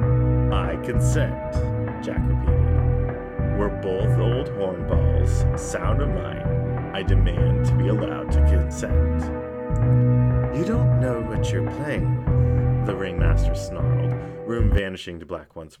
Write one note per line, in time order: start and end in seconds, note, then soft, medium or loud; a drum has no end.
0.00 0.56 B1 loud
0.00 1.01 B2 loud
0.00 2.43 A3 medium
0.00 2.12 B3 medium
0.00 2.43 B3 medium
0.00 1.01 B3 medium
0.00 2.43 D#4 medium
0.00 1.02 D#4 loud
0.00 2.12 A4 medium
0.00 1.02 A4 loud
0.00 0.90 B4 loud
0.00 2.12 D#5 loud
0.00 2.44 F#5 medium
0.00 cajon bass loud
0.21 cajon slap soft
0.50 cajon bass loud
0.64 cajon slap loud
0.93 1.21 B1 medium
0.93 1.21 D#5 medium
0.93 cajon bass loud
1.11 1.67 B2 loud
1.11 1.68 B3 medium
1.11 1.68 D#4 medium
1.11 1.68 A4 loud
1.11 cajon bass medium
1.25 1.53 D#5 medium
1.25 cajon slap medium
1.43 muted upright bass stroke medium
1.55 1.82 A1 medium
1.55 1.83 B4 medium
1.55 cajon bass loud
1.72 2.41 B2 loud
1.72 2.42 B3 medium
1.72 2.42 D#4 medium
1.72 2.43 A4 loud
1.87 cajon slap loud
2.17 2.32 B1 loud
2.45 3.01 E1 loud
2.45 3.32 E3 medium
2.45 7.34 E3 medium
2.45 7.34 G3 medium
2.45 7.02 B3 medium
2.45 3.32 D4 medium
2.45 3.33 F#4 medium
2.45 7.02 G4 medium
2.45 3.33 G4 loud
2.45 3.35 B4 loud
2.45 7.02 D5 medium
2.45 12.23 F#5 medium
2.45 cajon bass loud
2.49 7.34 D4 medium
2.78 cajon bass loud
3.09 cajon slap loud
3.38 3.66 G1 medium
3.38 3.83 E3 medium
3.38 3.83 D4 medium
3.38 3.83 F#4 medium
3.38 3.84 G4 loud
3.38 3.67 D5 medium
3.38 cajon bass loud
3.69 3.97 D5 medium
3.88 muted upright bass stroke soft
4.00 4.27 B1 loud
4.00 4.57 E3 loud
4.00 4.58 D4 medium
4.00 4.58 F#4 medium
4.00 4.58 G4 loud
4.00 4.88 B4 medium
4.00 cajon bass loud
4.32 cajon slap loud
4.61 cajon slap soft
4.80 4.91 F#1 medium
4.90 5.46 E1 loud
4.90 5.91 E3 loud
4.90 5.91 D4 medium
4.90 5.92 F#4 loud
4.90 5.92 G4 loud
4.90 5.79 B4 loud
4.90 cajon bass loud
5.40 cajon bass loud
5.54 cajon slap loud
5.84 6.11 G1 medium
5.84 6.11 D5 medium
5.84 cajon bass medium
6.00 6.56 E3 loud
6.00 6.57 D4 medium
6.00 6.57 F#4 medium
6.00 6.58 G4 loud
6.00 cajon bass medium
6.15 cajon slap medium
6.33 muted upright bass stroke medium
6.45 6.72 E1 medium
6.45 6.72 B4 medium
6.45 cajon bass loud
6.62 7.31 E3 loud
6.62 7.32 D4 medium
6.62 7.32 F#4 medium
6.62 7.33 G4 loud
6.77 cajon slap loud
7.06 7.22 G1 loud
7.06 cajon slap soft
7.36 7.91 B1 loud
7.36 8.22 B2 loud
7.36 12.23 A3 medium
7.36 8.22 B3 loud
7.36 12.23 B3 medium
7.36 8.23 D#4 medium
7.36 12.23 D#4 medium
7.36 8.23 A4 loud
7.36 8.24 B4 loud
7.36 cajon bass loud
7.68 cajon bass loud
7.99 cajon slap loud
8.27 8.56 D2 medium
8.27 8.72 B2 medium
8.27 8.73 B3 medium
8.27 8.73 D#4 medium
8.27 8.74 A4 loud
8.27 8.56 D#5 medium
8.27 cajon bass loud
8.59 11.92 B3 loud
8.59 11.92 A4 loud
8.59 8.87 D#5 medium
8.59 11.92 D#5 loud
8.59 cajon slap medium
8.78 muted upright bass stroke medium
8.89 9.17 D#2 medium
8.89 9.47 B2 loud
8.89 9.47 B3 medium
8.89 9.48 D#4 medium
8.89 9.48 A4 loud
8.89 9.78 B4 medium
8.89 cajon bass loud
9.22 cajon slap loud
9.51 cajon slap soft
9.70 9.82 A1 loud
9.80 10.36 B1 loud
9.80 10.81 B2 loud
9.80 10.81 B3 loud
9.80 10.81 D#4 loud
9.80 10.82 A4 loud
9.80 10.70 B4 loud
9.80 cajon bass loud
10.30 cajon bass loud
10.44 cajon slap loud
10.73 11.00 B1 medium
10.73 11.01 D#5 medium
10.73 cajon bass loud
10.91 11.47 B2 loud
10.91 11.47 B3 medium
10.91 11.48 D#4 medium
10.91 11.48 A4 loud
10.91 cajon bass loud
11.05 11.32 D#5 medium
11.23 muted upright bass stroke medium
11.34 11.62 A1 medium
11.34 11.62 B4 medium
11.34 cajon bass loud
11.51 12.21 B2 loud
11.51 12.21 B3 medium
11.51 12.22 D#4 medium
11.51 12.22 A4 loud
11.67 cajon slap loud
11.96 12.12 B1 medium
11.96 cajon slap soft
12.24 12.80 E1 loud
12.24 13.11 E3 medium
12.24 13.12 D4 medium
12.24 13.12 F#4 medium
12.24 13.12 G4 loud
12.24 13.14 B4 medium
12.24 cajon bass loud
12.58 cajon bass loud
12.89 cajon slap loud
13.17 13.45 G1 medium
13.17 13.62 E3 medium
13.17 13.62 D4 medium
13.17 13.63 F#4 medium
13.17 13.63 G4 loud
13.17 13.46 D5 medium
13.17 cajon bass loud
13.48 13.76 D5 medium
13.48 cajon slap medium
13.68 muted upright bass stroke soft
13.79 14.06 B1 medium
13.79 14.37 E3 loud
13.79 14.37 D4 medium
13.79 14.38 F#4 medium
13.79 14.38 G4 loud
13.79 14.67 B4 medium
13.79 cajon bass loud
13.98 cajon slap soft
14.12 cajon slap medium
14.41 cajon slap soft
14.59 14.70 F#1 medium
14.70 14.78 E1 loud
14.70 14.78 E3 loud
14.70 14.78 D4 medium
14.70 14.78 F#4 loud
14.70 14.78 G4 loud
14.70 14.78 B4 loud
14.70 cajon bass loud